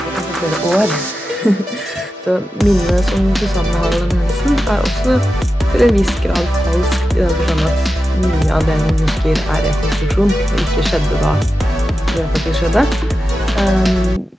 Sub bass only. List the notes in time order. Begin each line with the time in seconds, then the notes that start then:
Already playing: C2
0.17 C2
0.45 C2
0.83 C2
2.61 G1
2.89 G1
3.17 G1
3.45 G1
3.64 G1
3.83 G1
4.11 G1
4.39 G1
4.67 G1
4.95 G1
5.14 G2
5.33 G1
5.61 C2
5.89 C2
6.17 C2
6.45 C2
6.64 C2
6.83 C2
7.10 C2
7.39 C2
7.67 C2
7.95 C2
8.23 C2
8.33 C2
8.61 G1
8.89 G1
9.17 G1
9.45 G1
9.64 G1
9.83 G1
10.11 G1
10.39 G1
10.67 G1
10.95 G1
11.14 G1
11.33 G2
11.61 A1
11.89 A1
12.17 A1
12.45 A1
12.64 A1
12.83 A1
13.10 A1
13.39 A1
13.67 A1
13.95 A1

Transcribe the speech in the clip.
det kan ta flere år. så minnet som Susanne har av denne hendelsen, er også til en viss grad falskt i den forstand at mye av det hun husker, er rekonstruksjon, og ikke skjedde da det faktisk skjedde. Um,